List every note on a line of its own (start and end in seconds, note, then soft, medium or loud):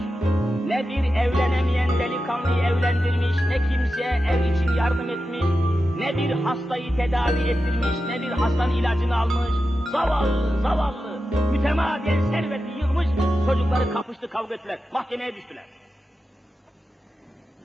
0.00 0.21 G#3 medium
0.00 1.30 G#3 medium
0.00 1.29 A#3 medium
0.00 0.22 C#4 medium
0.00 4.25 C#4 medium
0.00 0.24 D#4 medium
0.00 0.25 C5 loud
0.00 0.19 F6 medium
0.21 0.39 F2 medium
0.21 1.25 G#3 medium
0.21 1.26 C#4 medium
0.21 1.26 D#4 medium
0.25 1.27 C5 medium
0.41 0.57 A#2 medium
0.96 1.29 D2 loud
1.32 1.99 D#2 loud
1.32 4.26 D#3 medium
1.32 1.84 F#3 medium
1.32 1.85 C#4 medium
1.32 4.26 D#4 medium
1.32 1.86 F4 medium
1.32 4.26 G#4 medium
1.32 1.91 C#6 medium
1.36 1.87 G#4 loud
1.87 2.40 F#3 medium
1.87 2.41 C#4 medium
1.87 2.41 F4 medium
1.87 2.46 D#6 loud
1.92 2.42 A#4 medium
2.43 3.52 F2 medium
2.43 2.50 F3 medium
2.43 3.82 C#4 medium
2.43 3.83 F4 medium
2.43 2.83 F6 medium
2.47 3.85 F#4 medium
2.47 3.84 A#4 medium
2.82 3.39 F#6 loud
3.38 3.95 G#6 loud
3.56 3.89 C#2 loud
3.93 4.69 G6 loud
4.11 4.28 C#2 medium
4.28 4.96 D2 loud
4.28 7.22 D3 medium
4.28 5.32 F3 loud
4.28 7.23 C4 medium
4.28 5.33 C4 medium
4.28 7.23 E4 medium
4.28 5.34 E4 medium
4.28 7.23 G4 medium
4.32 5.34 G4 loud
4.68 5.37 F6 loud
5.39 5.90 F2 medium
5.39 6.09 F3 medium
5.39 6.10 C4 medium
5.39 6.10 E4 medium
5.39 6.85 D6 medium
5.43 6.11 G4 medium
6.13 6.31 A2 medium
6.13 7.17 F3 medium
6.13 7.18 C4 medium
6.13 7.19 E4 medium
6.18 7.20 G4 medium
6.33 6.50 D3 medium
6.89 7.22 B1 loud
7.24 7.92 C2 loud
7.24 10.19 C3 medium
7.24 7.77 F3 medium
7.24 13.14 A#3 medium
7.24 10.19 C4 medium
7.24 7.77 D4 medium
7.24 7.78 D#4 medium
7.24 10.19 F4 medium
7.24 7.84 G6 loud
7.29 7.79 A#4 loud
7.80 8.32 F3 medium
7.80 8.33 D4 medium
7.80 8.34 D#4 medium
7.80 8.39 F6 loud
7.84 8.35 G4 medium
8.36 9.44 D2 medium
8.36 9.74 F3 medium
8.36 9.75 D4 medium
8.36 9.76 D#4 medium
8.36 9.33 C6 medium
8.40 9.76 A#4 medium
9.30 9.87 D#6 loud
9.48 9.81 C2 medium
9.86 12.04 F6 medium
10.04 10.20 A1 medium
10.20 10.88 A#1 loud
10.20 11.25 G#3 medium
10.20 13.16 G#3 medium
10.20 11.25 C#4 medium
10.20 13.16 C#4 medium
10.20 11.26 D#4 medium
10.25 11.27 C5 loud
11.32 11.83 C#2 loud
11.32 12.01 G#3 medium
11.32 12.02 C#4 medium
11.32 12.03 D#4 medium
11.36 12.04 C5 loud
12.06 12.24 F2 medium
12.06 13.10 G#3 medium
12.06 13.11 C#4 medium
12.06 13.11 D#4 medium
12.10 13.12 C5 loud
12.26 12.42 A#2 medium
12.81 13.14 D2 loud
13.17 13.84 D#2 loud
13.17 14.02 D#3 medium
13.17 13.69 G#3 medium
13.17 14.02 C#4 medium
13.17 14.02 D#4 medium
13.17 13.70 F4 medium
13.17 13.71 F#4 medium
13.17 14.02 G#4 medium
13.17 13.76 C#6 medium
13.21 13.72 C#5 loud
13.72 14.02 G#3 medium
13.72 14.02 F4 medium
13.72 14.02 F#4 medium
13.72 14.02 D#6 medium
13.77 14.02 A#4 medium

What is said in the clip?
ne bir evlenemeyen delikanlıyı evlendirmiş, ne kimseye ev için yardım etmiş, ne bir hastayı tedavi ettirmiş, ne bir hastanın ilacını almış. Zavallı, zavallı, mütemadiyen serveti yığmış, çocukları kapıştı, kavga ettiler, mahkemeye düştüler.